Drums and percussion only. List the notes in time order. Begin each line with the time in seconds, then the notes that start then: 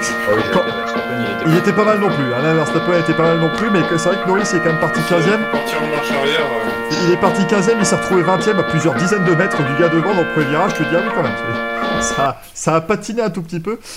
0.10 snare
0.38 concert bass drum, snare
0.52 snare
0.67 snare
0.82 snare
0.96 concert bass drum, snare
1.24 snare
1.53 concert bass drum, snare
1.67 snare
1.81 snare
2.10 concert bass drum, snare
2.38 snare
2.53 snare
2.67 concert bass drum, snare
2.81 snare
2.95 snare
3.10 snare
3.24 concert bass drum, snare
3.38 snare
3.53 snare
3.67 snare
3.82 concert bass drum, snare
3.96 snare
4.10 snare
4.25 snare
4.39 concert bass drum, snare
4.67 snare
4.96 concert bass drum, snare
5.11 snare
5.25 snare
5.39 snare
5.53 concert bass drum, snare
5.68 snare
5.82 snare
5.96 snare
6.10 concert bass drum, snare
6.24 snare
6.39 snare
6.67 concert bass drum, snare
6.96 snare
7.11 snare
7.25 concert bass drum, snare
7.53 snare
7.68 snare
7.82 concert bass drum, snare
7.97 snare
8.11 snare
8.39 concert bass drum, snare
8.53 snare
8.67 snare
8.82 snare
8.96 concert bass drum, snare
9.24 snare
9.53 concert bass drum, snare
9.68 snare
9.82 snare
9.97 snare
10.11 concert bass drum, snare
10.40 snare
10.68 concert bass drum, snare
10.82 snare
10.97 snare
11.25 concert bass drum, snare
11.54 snare
11.68 snare
11.82 concert bass drum, snare
11.96 snare
12.11 snare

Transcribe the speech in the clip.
Ah oui, Quand- j'allais dire Verstappen, il était il était pas mal non plus. Alain Verstappen était pas mal non plus, mais c'est vrai que Norris est quand même parti S'il avait 15ème. pu partir en marche arrière. euh, Il est parti 15ème, il s'est retrouvé 20ème à plusieurs dizaines de mètres du gars devant dans le premier virage. Je te dis, ah oui, quand même, c'est- ça, ça a patiné un tout petit peu.